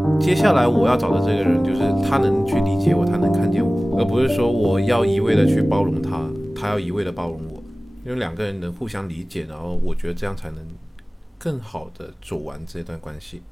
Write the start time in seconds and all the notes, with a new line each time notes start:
Already playing: G2
0.04 D#3
0.39 G2
0.74 A#3
1.10 G2
1.46 C4
1.80 G2
2.17 G4
2.52 G2
2.86 F3
3.22 G2
3.58 A#3
3.93 G2
4.29 D4
4.65 G2
4.98 G4
5.28 G2
5.32 D#3 A#3
5.40 C4